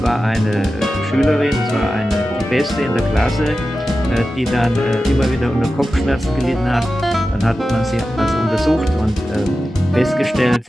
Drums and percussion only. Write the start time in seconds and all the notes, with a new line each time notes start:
0.06 kick, ride
0.35 kick, snare, hi-hat pedal, ride
0.52 ride
0.64 kick, snare, ride
0.82 snare, ride
0.93 hi-hat pedal
1.23 kick, ride
1.52 kick, snare, hi-hat pedal, ride
1.69 ride
1.82 kick
2.10 kick, snare, hi-hat pedal, ride
2.40 kick, ride
2.59 snare
2.69 kick, snare, hi-hat pedal, ride
2.98 kick, ride
3.17 kick, crash
3.28 hi-hat pedal
3.46 ride
3.58 kick, ride
3.87 kick, snare, hi-hat pedal, ride
4.05 ride
4.16 kick, ride
4.46 kick, snare, hi-hat pedal, ride
4.64 ride
4.75 kick, ride
4.93 ride
5.05 kick, snare, hi-hat pedal, ride
5.22 snare, ride
5.63 hi-hat pedal, mid tom
5.82 snare
5.93 kick, snare, crash
6.11 kick
6.23 kick, hi-hat pedal, ride
6.40 ride
6.52 kick
6.82 kick, hi-hat pedal, ride
6.99 ride
7.11 kick, snare, ride
7.29 kick
7.40 kick, hi-hat pedal, ride
7.69 kick, ride
7.87 snare, ride
7.99 kick, hi-hat pedal, ride
8.28 kick, ride
8.57 kick, hi-hat pedal, ride
8.87 kick, ride
8.97 snare
9.07 snare
9.16 kick, hi-hat pedal, ride
9.26 snare
9.34 snare, ride
9.46 kick, ride
9.75 kick, hi-hat pedal, ride
10.23 snare
10.34 snare, hi-hat pedal
10.52 snare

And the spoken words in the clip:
war eine äh, Schülerin, das war eine, die Beste in der Klasse, äh, die dann äh, immer wieder unter Kopfschmerzen gelitten hat. Dann hat man sie also untersucht und äh, festgestellt,